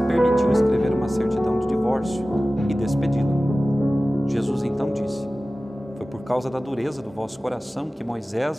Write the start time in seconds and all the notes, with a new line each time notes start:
Already playing: C#2 G#3 B3 F4 C#5
0.08 B3
0.17 B4
0.30 G#3
0.47 C#2
0.53 A4
0.80 F#3
1.08 A3
1.37 F#4
1.68 A3
2.02 F#3
2.30 C#2 F4
2.58 G#2
2.87 C#3
3.17 F3
3.49 G#3
3.81 C#4
4.14 F4
4.47 G#4
4.82 C#5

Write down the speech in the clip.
permitiu escrever uma certidão de divórcio e despedi-la. Jesus então disse: Foi por causa da dureza do vosso coração que Moisés